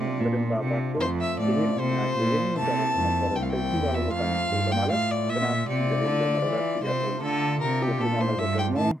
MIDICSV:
0, 0, Header, 1, 4, 480
1, 0, Start_track
1, 0, Key_signature, -1, "major"
1, 0, Tempo, 788436
1, 609, Time_signature, 4, 2, 24, 8
1, 1569, Tempo, 774194
1, 5498, End_track
2, 0, Start_track
2, 0, Title_t, "Violin"
2, 0, Program_c, 0, 40
2, 0, Note_on_c, 0, 74, 120
2, 106, Note_off_c, 0, 74, 0
2, 611, Note_on_c, 0, 72, 112
2, 658, Note_off_c, 0, 72, 0
2, 737, Note_on_c, 0, 76, 104
2, 844, Note_off_c, 0, 76, 0
2, 848, Note_on_c, 0, 74, 98
2, 1091, Note_on_c, 0, 72, 112
2, 1100, Note_off_c, 0, 74, 0
2, 1566, Note_off_c, 0, 72, 0
2, 1570, Note_on_c, 0, 81, 111
2, 2051, Note_on_c, 0, 79, 83
2, 2060, Note_off_c, 0, 81, 0
2, 2094, Note_on_c, 0, 77, 71
2, 2103, Note_off_c, 0, 79, 0
2, 2140, Note_on_c, 0, 79, 101
2, 2149, Note_off_c, 0, 77, 0
2, 2416, Note_on_c, 0, 76, 100
2, 2425, Note_off_c, 0, 79, 0
2, 2526, Note_off_c, 0, 76, 0
2, 2530, Note_on_c, 0, 77, 117
2, 2896, Note_on_c, 0, 79, 108
2, 2905, Note_off_c, 0, 77, 0
2, 3009, Note_off_c, 0, 79, 0
2, 3012, Note_on_c, 0, 77, 111
2, 3138, Note_on_c, 0, 74, 101
2, 3147, Note_off_c, 0, 77, 0
2, 3253, Note_on_c, 0, 76, 110
2, 3263, Note_off_c, 0, 74, 0
2, 3493, Note_off_c, 0, 76, 0
2, 3496, Note_on_c, 0, 74, 115
2, 4197, Note_off_c, 0, 74, 0
2, 4212, Note_on_c, 0, 72, 104
2, 4445, Note_off_c, 0, 72, 0
2, 4451, Note_on_c, 0, 69, 112
2, 4685, Note_off_c, 0, 69, 0
2, 4689, Note_on_c, 0, 70, 104
2, 4818, Note_on_c, 0, 67, 101
2, 4827, Note_off_c, 0, 70, 0
2, 4936, Note_on_c, 0, 69, 106
2, 4945, Note_off_c, 0, 67, 0
2, 5059, Note_on_c, 0, 72, 102
2, 5068, Note_off_c, 0, 69, 0
2, 5169, Note_on_c, 0, 76, 116
2, 5178, Note_off_c, 0, 72, 0
2, 5289, Note_off_c, 0, 76, 0
2, 5295, Note_on_c, 0, 79, 98
2, 5341, Note_off_c, 0, 79, 0
2, 5405, Note_on_c, 0, 81, 104
2, 5498, Note_off_c, 0, 81, 0
2, 5498, End_track
3, 0, Start_track
3, 0, Title_t, "Pipe organ"
3, 0, Program_c, 1, 19
3, 0, Note_on_c, 1, 48, 61
3, 0, Note_on_c, 1, 62, 66
3, 0, Note_on_c, 1, 65, 64
3, 107, Note_off_c, 1, 48, 0
3, 132, Note_on_c, 1, 46, 62
3, 348, Note_off_c, 1, 46, 0
3, 372, Note_on_c, 1, 48, 67
3, 578, Note_off_c, 1, 62, 0
3, 582, Note_off_c, 1, 65, 0
3, 585, Note_on_c, 1, 57, 61
3, 587, Note_off_c, 1, 48, 0
3, 594, Note_on_c, 1, 60, 59
3, 603, Note_on_c, 1, 65, 64
3, 613, Note_on_c, 1, 41, 70
3, 826, Note_off_c, 1, 41, 0
3, 849, Note_on_c, 1, 45, 75
3, 1064, Note_off_c, 1, 45, 0
3, 1087, Note_on_c, 1, 48, 79
3, 1294, Note_off_c, 1, 57, 0
3, 1299, Note_off_c, 1, 60, 0
3, 1304, Note_off_c, 1, 48, 0
3, 1329, Note_on_c, 1, 46, 72
3, 1541, Note_on_c, 1, 58, 56
3, 1542, Note_off_c, 1, 65, 0
3, 1545, Note_off_c, 1, 46, 0
3, 1551, Note_on_c, 1, 60, 59
3, 1559, Note_on_c, 1, 64, 62
3, 1568, Note_on_c, 1, 48, 64
3, 1785, Note_off_c, 1, 48, 0
3, 1805, Note_on_c, 1, 41, 69
3, 2023, Note_off_c, 1, 41, 0
3, 2046, Note_on_c, 1, 36, 62
3, 2263, Note_off_c, 1, 36, 0
3, 2286, Note_on_c, 1, 40, 71
3, 2490, Note_off_c, 1, 58, 0
3, 2495, Note_off_c, 1, 60, 0
3, 2497, Note_on_c, 1, 57, 62
3, 2499, Note_off_c, 1, 64, 0
3, 2504, Note_off_c, 1, 40, 0
3, 2508, Note_on_c, 1, 60, 62
3, 2516, Note_on_c, 1, 65, 64
3, 2525, Note_on_c, 1, 41, 73
3, 2743, Note_off_c, 1, 41, 0
3, 2746, Note_off_c, 1, 57, 0
3, 2751, Note_off_c, 1, 60, 0
3, 2768, Note_on_c, 1, 43, 76
3, 2986, Note_off_c, 1, 43, 0
3, 3010, Note_on_c, 1, 45, 73
3, 3228, Note_off_c, 1, 45, 0
3, 3255, Note_on_c, 1, 46, 68
3, 3470, Note_off_c, 1, 46, 0
3, 3492, Note_on_c, 1, 48, 65
3, 3708, Note_off_c, 1, 48, 0
3, 3733, Note_on_c, 1, 50, 66
3, 3948, Note_off_c, 1, 50, 0
3, 3970, Note_on_c, 1, 52, 65
3, 4186, Note_off_c, 1, 52, 0
3, 4212, Note_on_c, 1, 48, 72
3, 4418, Note_off_c, 1, 65, 0
3, 4422, Note_on_c, 1, 57, 59
3, 4426, Note_off_c, 1, 48, 0
3, 4431, Note_on_c, 1, 62, 68
3, 4440, Note_on_c, 1, 65, 60
3, 4450, Note_on_c, 1, 50, 64
3, 4665, Note_off_c, 1, 50, 0
3, 4667, Note_off_c, 1, 57, 0
3, 4689, Note_on_c, 1, 48, 71
3, 4905, Note_off_c, 1, 48, 0
3, 4931, Note_on_c, 1, 46, 72
3, 5146, Note_off_c, 1, 46, 0
3, 5171, Note_on_c, 1, 43, 68
3, 5375, Note_off_c, 1, 62, 0
3, 5379, Note_off_c, 1, 65, 0
3, 5381, Note_on_c, 1, 57, 58
3, 5385, Note_off_c, 1, 43, 0
3, 5390, Note_on_c, 1, 61, 61
3, 5399, Note_on_c, 1, 64, 61
3, 5409, Note_on_c, 1, 45, 71
3, 5498, Note_off_c, 1, 45, 0
3, 5498, Note_off_c, 1, 57, 0
3, 5498, Note_off_c, 1, 61, 0
3, 5498, Note_off_c, 1, 64, 0
3, 5498, End_track
4, 0, Start_track
4, 0, Title_t, "Cello"
4, 0, Program_c, 2, 42
4, 0, Note_on_c, 2, 48, 93
4, 125, Note_on_c, 2, 46, 86
4, 134, Note_off_c, 2, 48, 0
4, 363, Note_off_c, 2, 46, 0
4, 366, Note_on_c, 2, 48, 83
4, 603, Note_off_c, 2, 48, 0
4, 607, Note_on_c, 2, 41, 95
4, 830, Note_off_c, 2, 41, 0
4, 847, Note_on_c, 2, 45, 84
4, 1082, Note_off_c, 2, 45, 0
4, 1086, Note_on_c, 2, 48, 87
4, 1323, Note_off_c, 2, 48, 0
4, 1328, Note_on_c, 2, 46, 87
4, 1564, Note_off_c, 2, 46, 0
4, 1571, Note_on_c, 2, 48, 94
4, 1807, Note_off_c, 2, 48, 0
4, 1813, Note_on_c, 2, 41, 82
4, 2046, Note_off_c, 2, 41, 0
4, 2050, Note_on_c, 2, 36, 82
4, 2287, Note_on_c, 2, 40, 80
4, 2297, Note_off_c, 2, 36, 0
4, 2526, Note_off_c, 2, 40, 0
4, 2530, Note_on_c, 2, 41, 101
4, 2765, Note_off_c, 2, 41, 0
4, 2770, Note_on_c, 2, 43, 83
4, 3008, Note_on_c, 2, 45, 79
4, 3018, Note_off_c, 2, 43, 0
4, 3253, Note_on_c, 2, 46, 86
4, 3262, Note_off_c, 2, 45, 0
4, 3491, Note_off_c, 2, 46, 0
4, 3495, Note_on_c, 2, 48, 88
4, 3733, Note_on_c, 2, 50, 91
4, 3743, Note_off_c, 2, 48, 0
4, 3964, Note_off_c, 2, 50, 0
4, 3968, Note_on_c, 2, 52, 81
4, 4203, Note_off_c, 2, 52, 0
4, 4209, Note_on_c, 2, 48, 79
4, 4444, Note_off_c, 2, 48, 0
4, 4450, Note_on_c, 2, 50, 92
4, 4684, Note_off_c, 2, 50, 0
4, 4689, Note_on_c, 2, 48, 82
4, 4929, Note_on_c, 2, 46, 78
4, 4939, Note_off_c, 2, 48, 0
4, 5168, Note_off_c, 2, 46, 0
4, 5172, Note_on_c, 2, 43, 80
4, 5405, Note_off_c, 2, 43, 0
4, 5408, Note_on_c, 2, 45, 90
4, 5498, Note_off_c, 2, 45, 0
4, 5498, End_track
0, 0, End_of_file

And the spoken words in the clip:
በደንብ አብራርቶ ይሄ ነው ሚናቸው፣ ይሄን ሲያደርጉ ነበረ፣ እንደዚህ ባለውለታ ናቸው ለማለት ጥናት እንደሌለ መረዳት እያለሁኝ ሁለተኛው ነገር ደግሞ